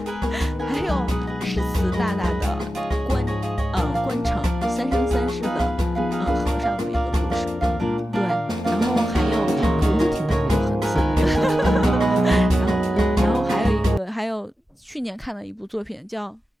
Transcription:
Already playing: G#3
0.06 G#4 A#4 B4 G#5, closed hi-hat
0.22 B3 D#4 A#4 B4 G#5, kick, cross-stick, closed hi-hat
0.40 D#3, kick, cross-stick, closed hi-hat
0.59 B3 D#4 A#4 B4 G#5
0.74 G#4 A#4 B4 G#5, closed hi-hat
0.88 F#3 G#3 D#4 A#4 B4 G#5, kick, closed hi-hat
1.08 B2 D#4 G#4 B4 D#5, kick, cross-stick, closed hi-hat
1.27 G#4 B4 D#5
1.41 F#3 G#3 D#4, muted cavaquinho stroke, cross-stick, closed hi-hat
1.56 G#4 B4 D#5, kick
1.74 F#2 D#4 G#4 B4, kick, cross-stick, closed hi-hat
1.79 D#5
1.92 F#3 G#3 D#4 B4 D#5, cross-stick
1.96 G#4
2.07 closed hi-hat
2.23 G#4 B4 D#5, kick, cross-stick
2.42 C#3 F3 G#3 D#4 F4 G#4 C#5, kick, closed hi-hat
2.46 D#5
2.60 muted cavaquinho stroke, cross-stick
2.75 F4 G#4 C#5 D#5, closed hi-hat
2.90 G#4 C#5 D#5, kick, cross-stick
3.10 G#2 F3 G#3 D#4, kick, cross-stick, closed hi-hat
3.27 G#4 C#5 D#5, closed hi-hat
3.42 F4 G#4 C#5 D#5, closed hi-hat
3.58 G#4 C#5 D#5, kick, closed hi-hat
3.77 A#2 F3 A#3 D4 A#4 D5 F5, kick, cross-stick, closed hi-hat
3.94 A#4 D5 F5, closed hi-hat
4.09 F3 A#3 D4, muted cavaquinho stroke, cross-stick, closed hi-hat
4.24 A#4 D5 F5, kick, closed hi-hat
4.43 F3 D4 A#4 D5 F5, kick, cross-stick, closed hi-hat
4.61 F3 A#3 D4 A#4 D5 F5, cross-stick, closed hi-hat
4.76 closed hi-hat
4.91 B3 D#4 G#4 A#4 D5 F5, kick, cross-stick, closed hi-hat
5.10 F3 D#4 G#4 B4 F5, kick, closed hi-hat
5.27 muted cavaquinho stroke, cross-stick, closed hi-hat
5.43 B3 D#4 G#4 B4 F5, closed hi-hat
5.59 G#4 B4 F5, kick, cross-stick, closed hi-hat
5.79 F3, kick, cross-stick, closed hi-hat
5.95 B3 D#4 G#4 B4 F5
6.11 D#4 G#4 B4 F5, closed hi-hat
6.26 A#3 D4 F4 G#4 B4 F5, kick, closed hi-hat
6.45 A#2 D4 A#4 D5 F5, kick, cross-stick, closed hi-hat
6.63 A#4 D5 F5
6.78 A#3 D4 F4, muted cavaquinho stroke, cross-stick, closed hi-hat
6.93 A#4 D5 F5, kick
7.13 F2 D4 A#4 D5 F5, kick, cross-stick, closed hi-hat
7.30 A#3 D4 F4 A#4 D5 F5, cross-stick
7.47 closed hi-hat
7.60 A#3 D4 F4 A#4 D5 F5, kick, cross-stick
7.80 A#2 A#3 D4 F4 A#4 D5 F5
7.98 muted cavaquinho stroke
8.13 A#3 D4 F4 A#4 D5 F5
8.29 A#4 D5 F5
8.48 F2, snare
8.64 A#3 D4 F4 A#4 D5 F5, snare
8.79 D4 A#4 D5 F5, snare
8.95 A#4 D5 F5, snare
9.14 C#3 D#3 A#3 C#4 F#4 A#4 C#5 D#5, kick, cross-stick, crash
9.32 A#4 C#5 D#5, cross-stick, closed hi-hat
9.47 A#3 C#4 F#4, muted cavaquinho stroke, closed hi-hat
9.61 A#2 A#4 C#5 D#5, kick, cross-stick, closed hi-hat
9.81 A#2 D#3 F#4 A#4 C#5 D#5, kick, closed hi-hat
9.99 A#3 C#4 F#4 A#4 C#5 D#5, cross-stick, closed hi-hat
10.15 closed hi-hat
10.29 A2 A#4 C#5 D#5, kick, cross-stick, closed hi-hat
10.49 G#2 F3 G#3 B3 D#4 G#4 A#4 B4 G#5, kick, cross-stick, closed hi-hat
10.68 muted cavaquinho stroke
10.82 G#4 A#4 B4 G#5, cross-stick, closed hi-hat
10.95 D#3 G#5, kick, closed hi-hat
10.99 A#4 B4
11.16 D#3 B3 D#4 A#4, kick, cross-stick, closed hi-hat
11.34 A#4 B4 G#5, closed hi-hat
11.48 G#4 A#4 B4 G#5, closed hi-hat
11.62 A#2 F#3 G#3 D#4 B4 G#5, kick, cross-stick
11.67 A#4
11.83 B2 G#3 D#4 G#4 B4 D#5, kick, cross-stick, closed hi-hat
12.00 G#4 B4 D#5, cross-stick
12.16 F#3 G#3 D#4, muted cavaquinho stroke, closed hi-hat
12.29 F#3 G#4 B4 D#5, kick, cross-stick
12.50 F#2 B2 F#3 D#4 G#4 B4 D#5, kick, closed hi-hat
12.67 F#3 G#3 D#4 G#4 B4 D#5, cross-stick
12.83 closed hi-hat
12.96 G#3 B4 D#5, kick, cross-stick, closed hi-hat
13.01 G#4
13.17 C#3 F3 G#3 D#4 F4 G#4 C#5 D#5, kick, cross-stick, closed hi-hat
13.35 muted cavaquinho stroke, closed hi-hat
13.49 F3 G#3 D#4 F4 G#4 C#5 D#5, cross-stick, closed hi-hat
13.63 G#2 D#5, kick, closed hi-hat
13.67 G#4 C#5
13.84 G#2 D#3 F3 G#3 D#4, kick, cross-stick, closed hi-hat

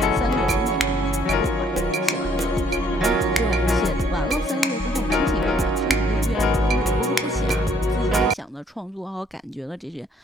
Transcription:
Already playing: F#1 E3 F#3 C#4 C#5
0.00 G#3 C#4 E4 F#4 A4, cabasa
0.16 F#1, kick, cabasa
0.29 C#4 G#4, high bongo
0.33 E4 F#4
0.37 A4
0.48 kick, high bongo, cabasa, claves
0.66 cabasa
0.80 F#1, finger snap, cabasa
1.14 cabasa
1.25 F#1 F#3 C#4 D#4, claves
1.30 F4 A#4, cabasa
1.44 D#3 F#3 C#4 F4, kick, cabasa
1.76 D#1, high bongo, cabasa
1.94 cabasa, claves
2.08 finger snap, cabasa
2.24 D#1
2.39 high bongo, cabasa
2.57 kick, cabasa
2.72 D#1, cabasa, claves
3.01 F#3 C#4 D#4 F4 A#4, high bongo, cabasa
3.21 kick, cabasa
3.35 A#1, finger snap, cabasa
3.53 claves
3.67 F#3 C#4 D#4 F4 A#4, cabasa
3.83 D#1, cabasa
4.00 D#4, kick, cabasa
4.31 D#1, high bongo, cabasa, claves
4.49 cabasa
4.63 finger snap, cabasa
4.79 D#1
4.95 high bongo, cabasa
5.10 F#3 C#4 D#4 F4 A#4, cabasa, claves
5.27 D#1, kick, cabasa
5.40 F#3 C#4, high bongo
5.44 D#4 F4 A#4
5.59 kick, high bongo, cabasa
5.76 cabasa
5.90 G#1, finger snap, cabasa, claves
6.22 B2 F#3 F#4 A#4, cabasa
6.35 G#1 G#3 B3 D#4
6.40 F#4 A#4, cabasa
6.54 kick, cabasa
6.70 claves
6.85 G#1, high bongo, cabasa
7.03 cabasa
7.17 finger snap, cabasa
7.35 G#1
7.49 high bongo, cabasa, claves
7.67 kick, cabasa
7.81 G#1, cabasa
8.11 G#3 B3 D#4 F#4 A#4, high bongo, cabasa
8.30 claves

